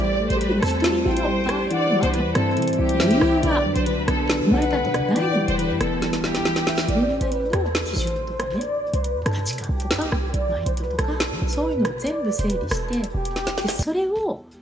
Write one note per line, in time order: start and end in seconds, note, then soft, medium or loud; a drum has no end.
0.00 0.29 A1 loud
0.00 0.40 G3 medium
0.00 1.69 A3 medium
0.00 1.69 G4 medium
0.00 1.69 C5 medium
0.00 0.28 D5 medium
0.19 1.27 A3 medium
0.30 0.61 A1 loud
0.30 0.40 C5 medium
0.30 closed hi-hat medium
0.41 0.83 G3 medium
0.41 0.61 B4 medium
0.41 closed hi-hat medium
0.62 1.04 E2 loud
0.62 1.70 C4 medium
0.62 0.83 A4 medium
0.62 cross-stick loud
0.62 closed hi-hat medium
0.84 1.26 G3 medium
0.84 snare loud
0.84 closed hi-hat medium
1.06 1.68 A1 loud
1.06 1.70 E4 medium
1.06 1.67 C5 medium
1.06 1.67 G5 medium
1.17 closed hi-hat medium
1.27 1.71 G3 medium
1.49 1.71 G4 medium
1.49 cross-stick medium
1.49 closed hi-hat medium
1.70 2.12 E3 medium
1.70 3.42 G3 medium
1.70 3.42 E4 medium
1.70 3.42 C5 medium
1.70 2.01 D5 loud
1.70 2.11 F#5 loud
1.70 closed hi-hat medium
1.92 3.00 G3 medium
2.03 2.26 C2 loud
2.03 2.13 C5 medium
2.03 closed hi-hat medium
2.14 2.56 E3 medium
2.14 2.34 B4 medium
2.14 closed hi-hat medium
2.25 2.35 E2 loud
2.35 2.58 G2 loud
2.35 3.43 C4 loud
2.35 2.55 A4 medium
2.35 cross-stick loud
2.35 closed hi-hat medium
2.57 2.69 C3 loud
2.57 2.99 E3 medium
2.57 closed hi-hat medium
2.62 closed hi-hat medium
2.68 2.78 G2 loud
2.68 closed hi-hat medium
2.73 closed hi-hat medium
2.79 3.02 C2 loud
2.79 3.43 E4 medium
2.79 3.39 G4 medium
2.89 closed hi-hat medium
3.00 3.12 G2 loud
3.00 3.43 E3 medium
3.00 3.21 E5 medium
3.00 snare loud
3.00 closed hi-hat medium
3.11 3.21 C2 loud
3.11 closed hi-hat medium
3.21 3.42 C2 loud
3.21 3.43 E5 medium
3.21 3.42 G5 medium
3.21 cross-stick medium
3.43 3.66 B1 loud
3.43 3.85 D3 medium
3.43 5.14 F#3 medium
3.43 5.14 D4 medium
3.43 6.85 B4 medium
3.43 3.74 D5 loud
3.43 closed hi-hat medium
3.65 3.75 F#2 loud
3.65 4.73 F#3 medium
3.75 3.99 B1 loud
3.75 3.86 C5 medium
3.75 closed hi-hat medium
3.86 4.28 D3 medium
3.86 4.06 B4 medium
3.86 closed hi-hat medium
3.97 4.07 D2 loud
4.08 4.42 B1 loud
4.08 5.16 B3 loud
4.08 4.28 A4 medium
4.08 cross-stick loud
4.08 closed hi-hat medium
4.30 4.71 D3 medium
4.30 snare loud
4.30 closed hi-hat medium
4.40 4.51 F#3 loud
4.51 4.85 B1 loud
4.51 5.16 D4 medium
4.51 5.12 B4 medium
4.51 5.12 F#5 medium
4.62 closed hi-hat medium
4.73 5.16 D3 medium
4.84 5.14 B2 loud
4.94 5.16 D5 medium
4.94 cross-stick medium
4.94 closed hi-hat medium
5.16 5.57 E3 medium
5.16 6.87 G3 medium
5.16 6.87 E4 medium
5.16 5.46 D5 loud
5.16 5.56 G5 loud
5.16 closed hi-hat medium
5.38 6.45 G3 medium
5.48 5.71 E1 loud
5.48 5.58 C5 medium
5.48 closed hi-hat medium
5.59 6.01 E3 medium
5.59 5.79 B4 medium
5.59 closed hi-hat medium
5.70 5.80 G2 loud
5.81 6.85 E1 loud
5.81 6.88 B3 loud
5.81 6.01 A4 medium
5.81 cross-stick loud
5.81 closed hi-hat medium
6.02 6.44 E3 medium
6.02 snare medium
6.02 closed hi-hat medium
6.13 snare medium
6.13 closed hi-hat medium
6.24 6.89 E4 medium
6.24 6.85 G4 medium
6.24 snare medium
6.35 snare medium
6.35 closed hi-hat medium
6.45 6.88 E3 medium
6.45 snare medium
6.45 closed hi-hat soft
6.56 snare medium
6.56 closed hi-hat medium
6.67 6.89 E5 medium
6.67 snare loud
6.67 open hi-hat soft
6.78 snare loud
6.88 7.20 A1 loud
6.88 7.19 D5 medium
6.88 closed hi-hat medium
7.21 7.52 A1 loud
7.21 7.31 C5 medium
7.21 closed hi-hat medium
7.32 7.52 B4 medium
7.32 closed hi-hat medium
7.53 7.95 E2 loud
7.53 7.74 A4 medium
7.53 cross-stick loud
7.53 closed hi-hat medium
7.75 snare loud
7.75 closed hi-hat medium
7.96 8.59 A1 loud
7.96 8.57 C5 medium
8.07 closed hi-hat medium
8.40 cross-stick medium
8.40 closed hi-hat medium
8.61 8.92 D5 loud
8.61 closed hi-hat medium
8.93 9.17 C2 loud
8.93 9.04 C5 medium
8.93 closed hi-hat medium
9.04 9.24 B4 medium
9.04 closed hi-hat medium
9.15 9.25 E2 loud
9.26 9.49 G2 loud
9.26 9.46 A4 medium
9.26 cross-stick medium
9.26 closed hi-hat medium
9.47 9.60 C3 loud
9.47 closed hi-hat medium
9.53 closed hi-hat medium
9.58 9.69 G2 loud
9.58 closed hi-hat medium
9.64 closed hi-hat medium
9.69 9.92 C2 loud
9.69 10.30 G4 medium
9.80 closed hi-hat medium
9.91 10.03 G2 loud
9.91 snare loud
9.91 closed hi-hat medium
10.02 10.12 C2 loud
10.02 closed hi-hat medium
10.12 10.33 C2 loud
10.12 cross-stick medium
10.34 10.57 B1 loud
10.34 10.64 D5 loud
10.34 closed hi-hat medium
10.55 10.66 F#2 loud
10.66 10.89 B1 loud
10.66 10.76 C5 medium
10.66 closed hi-hat medium
10.77 10.97 B4 medium
10.77 closed hi-hat medium
10.88 10.98 D2 loud
10.99 11.33 B1 loud
10.99 11.19 A4 medium
10.99 cross-stick medium
10.99 closed hi-hat medium
11.20 snare loud
11.20 closed hi-hat medium
11.31 11.41 F#3 loud
11.42 11.76 B1 loud
11.42 12.03 B4 medium
11.53 closed hi-hat medium
11.74 12.05 B2 loud
11.85 cross-stick medium
11.85 closed hi-hat medium
12.07 12.37 D5 loud
12.07 closed hi-hat medium
12.39 12.62 E1 loud
12.39 12.49 C5 medium
12.39 closed hi-hat medium
12.50 12.70 B4 medium
12.50 closed hi-hat medium
12.61 12.71 G2 loud
12.71 13.13 E1 loud
12.71 12.91 A4 medium
12.71 cross-stick loud
12.71 closed hi-hat medium
12.93 closed hi-hat medium
13.04 closed hi-hat medium
13.15 13.59 E1 loud
13.15 13.75 G4 medium
13.25 closed hi-hat medium
13.36 snare medium
13.36 closed hi-hat soft
13.47 snare medium
13.47 closed hi-hat medium
13.58 13.78 G1 loud
13.58 snare medium
13.58 open hi-hat soft
13.68 snare medium
13.79 13.83 A1 loud
13.79 13.83 D5 medium
13.79 closed hi-hat medium